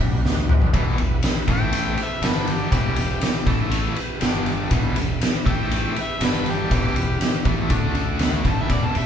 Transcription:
0.00 B1 D4 F#4 G4 B4
0.23 D2 D4 F#4 G4 B4, snare
0.49 E2 D4 F#4 G4 B4, mid tom
0.62 floor tom
0.73 E1 E2 B2 E3 B3 E4 G4 B4, kick, ride
0.98 E1 E2 B2 B3 E4 G4 B4, ride
1.23 B3 E4 G4 B4, snare, ride
1.47 A1 A2 E3 A3 E4 A4 E5, kick, ride
1.53 G5
1.73 ride
1.96 B3 E4 G4 B4, muted fingered electric bass stroke, muted overdriven electric guitar stroke, ride
2.02 A4 C5 E5
2.22 G1 G2 D3 G3 D4 G4 D5, snare, ride
2.28 B4
2.46 G3 D4 G4 D5, ride
2.52 G4
2.70 E1 E2 B2 E3 B3 E4 G4 B4, kick, ride
2.96 E1 E2 B2 B3 E4 G4 B4, ride
3.19 B3 E4 G4 D5, snare, ride
3.36 snare
3.46 A1 A2 E3 A3 E4 A4 E5, kick, snare, ride
3.71 ride
3.95 B3 E4 G4 B4, muted overdriven electric guitar stroke, muted fingered electric bass stroke, ride
4.20 G1 G2 D3 G3 D4 G4 D5, snare, ride
4.44 G3 D4 G4 D5, ride
4.69 E1 E2 B2 E3 B3 E4 G4 B4, kick, ride
4.94 E1 E2 B2 B3 E4 G4 A4, ride
5.20 B3 E4 G4 D5, snare, ride
5.45 A1 A2 E3 A3 E4 A4 E5, kick, ride
5.50 G5
5.71 ride
5.96 B3 E4 G4 B4, muted fingered electric bass stroke, muted overdriven electric guitar stroke, ride
6.02 E5
6.21 G1 G2 D3 G3 D4 G4 D5, snare, ride
6.26 B4
6.45 G3 D4 G4 B4, ride
6.50 G4
6.70 E1 E2 B2 E3 B3 E4 G4 B4, kick, ride
6.95 E1 E2 B2 B3 E4 G4 B4, ride
7.19 B3 E4 G4 B4, snare, ride
7.45 A1 A2 E3 A3 B3 E4 G4 A4, kick, ride
7.70 D2 D3 A3 D4 A4 D5, kick, ride
7.95 A3 D4 A4 D5, ride
8.19 A3 D4 A4 B4, snare, ride
8.44 G1 G2 D3 G3 B3 G4 B4, kick, ride
8.49 A5
8.62 E5
8.69 E1 E2 B2 E3 D5, kick, ride
8.85 A5
8.93 E1 E2 B2 B3 E4 G4 D5, ride
8.98 E5

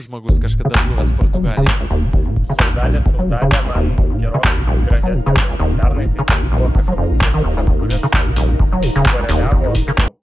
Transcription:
0.29 D#2 D#4, kick
0.42 A#2
0.52 D#1 G#2
0.65 C#3
0.69 A#4
0.75 D#2, kick, clap
0.85 A#1 D#3 F5
0.98 D#1
1.11 D#3
1.21 D#1 D#2, kick
1.34 F#3
1.44 G#2
1.57 D#1 C#3
1.67 D#2, kick, clap
1.80 C#2
1.90 D#1 D#2
2.03 D#3
2.13 D#2, kick
2.26 A#2
2.36 D#1 G#2, kick
2.49 C#3
2.60 D#2, kick, clap
2.72 A#1 D#3
2.83 D#1
2.96 D#3
3.06 D#1 D#2, kick
3.19 F#3
3.29 G#2
3.42 D#1 C#3
3.52 D#2, kick, clap
3.65 C#2
3.75 D#1 D#2
3.88 D#3
3.98 D#2, kick
4.11 A#2
4.21 D#1 G#2
4.34 C#3
4.44 D#2, kick, clap
4.57 A#1 D#3
4.67 D#1
4.80 D#3
4.90 D#1 D#2, kick
5.03 F#3
5.13 G#2
5.26 D#1 C#3
5.36 D#2, kick, clap
5.49 C#2
5.59 D#1 D#2
5.72 D#3
5.83 D#2, kick
5.96 A#2
6.06 D#1 G#2, kick
6.19 C#3
6.29 D#2, kick, clap
6.42 A#1 D#3
6.52 D#1
6.65 D#3
6.75 D#1 D#2, kick
6.88 F#3
6.98 F2
7.11 D#1 A#1
7.21 D#2, kick, clap
7.34 D#3
7.44 D#1 D#2
7.57 C#2
7.67 D#2, kick
7.80 A#2
7.90 D#1 G#2, open hi-hat
8.03 C#3
8.13 D#2, kick, clap
8.23 A#1 D#3 A#5
8.36 D#1, open hi-hat
8.49 D#3
8.59 D#1 D#2, kick
8.72 F#3
8.83 G#2, open hi-hat
8.95 D#1 C#3
9.06 D#2, kick, clap
9.19 C#2
9.29 D#1 D#2, open hi-hat
9.42 D#3
9.52 D#2, kick
9.65 A#2
9.75 D#1 G#2, kick, open hi-hat
9.88 C#3
9.98 D#2, kick, clap

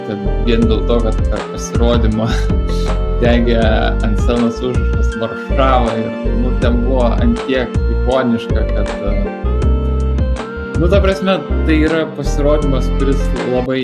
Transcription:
Already playing: C3 G3 A#3 C4 D4 D#4 G4 A#4 D5
0.24 E1 C3 C4 D4 D#4 G4 A4
0.46 A4
0.61 F1 F3 C4 D4 D#4 G4 A4, kick, closed hi-hat
1.00 closed hi-hat
1.12 closed hi-hat
1.18 C5, kick
1.25 closed hi-hat
1.37 A4, clap, closed hi-hat
1.56 A1
1.75 A1 F6, kick, closed hi-hat
1.93 kick
2.12 A4, closed hi-hat
2.31 G1
2.49 F1 F3 C4 D4 D#4 G4 A4, kick
2.68 F1, cross-stick
2.86 F#1 F#3 A3 F#4 A4 C5 D#5, clap, closed hi-hat
3.06 F1
3.24 F#1 F#3 F#4 A4 C5 D#5, kick
3.45 A#4
3.61 G1 G3 A#3 D4 F4 G4 A5, kick, closed hi-hat
4.00 closed hi-hat
4.18 A4, kick
4.37 clap, closed hi-hat
4.56 A#1
4.74 A#1 A#4, kick, closed hi-hat
4.93 kick
5.12 G6, closed hi-hat
5.49 A1 G3 D4 F4 A4 C5 D5
5.69 cross-stick
5.88 clap, closed hi-hat
6.24 F#1 G3 D4 F4 A4 A#4 C5
6.45 A#4
6.61 G1 G3 D4 F4 A4 C5, kick, closed hi-hat
7.00 closed hi-hat
7.18 A4, kick
7.37 clap, closed hi-hat
7.56 A#1
7.74 A#1 A#4, kick, closed hi-hat
8.12 closed hi-hat
8.49 G1 G3 D4 F4 A4 B4 D5, kick
8.57 C5
8.69 cross-stick
8.87 F1 A6, clap, closed hi-hat
9.06 F1
9.11 C7
9.24 G3 D4 F4 G4 A4 C5
9.43 B1 A4
9.61 C2 C3 A#3 C4 D4 D#4, kick, closed hi-hat
10.00 closed hi-hat
10.18 C5, kick
10.37 A#4 G6, clap, closed hi-hat
10.56 D2
10.75 D2, kick, closed hi-hat
10.93 C5, kick
11.12 A4 G6, closed hi-hat
11.49 C2 C3 C4 D4 D#4 F4 G4
11.57 A4
11.69 cross-stick
11.88 clap, closed hi-hat
12.24 E1 C3 C4 D4 D#4 G4 A#4
12.45 A4
12.61 F1 D#3 F3 C4 D4 D#4 G4 A4, closed hi-hat
13.00 D#6, closed hi-hat
13.12 closed hi-hat
13.20 C5
13.25 closed hi-hat
13.37 C5, clap, closed hi-hat
13.56 A1

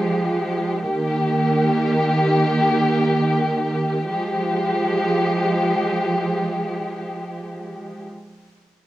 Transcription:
Already playing: F3 G#3 F4 G4
0.81 D#3 A#3 G4
4.07 F3 G#3 G4

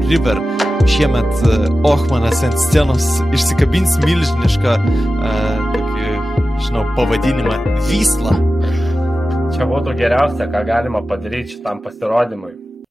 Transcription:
Already playing: A#1 G#3 C4 D4 F4 G4 D5 G5 C6
0.16 closed hi-hat
0.59 G4, clap, closed hi-hat
0.80 A#1 G4 A#4, kick, closed hi-hat
1.02 G#4 C5, closed hi-hat
1.23 A#4 D5
1.41 D#2 A#3 C4 D#4 G4 F5 C6, kick, closed hi-hat
1.47 F4 G4
1.66 closed hi-hat
1.87 closed hi-hat
2.09 closed hi-hat
2.32 cross-stick
2.51 closed hi-hat
2.73 D#2, kick, closed hi-hat
2.94 closed hi-hat
3.16 closed hi-hat
3.37 closed hi-hat
3.59 D#2, kick, closed hi-hat
4.02 cross-stick, closed hi-hat
4.23 closed hi-hat
4.44 G2, kick, closed hi-hat
4.84 G#1 A#3 C4 D#4 G#4, kick
4.89 F4 G#4
5.74 cross-stick
6.37 G#1, kick
7.02 D4 A#4
7.23 D#4 C5
7.45 F4 D5, cross-stick
7.66 G#1 D#4 C5, kick
7.86 A#3 C4 D#4 F4 A#4
8.23 A#3 C4
8.30 D#2 D#3 C4 D#4 G4 F5, snare, floor tom
8.34 F4 G4

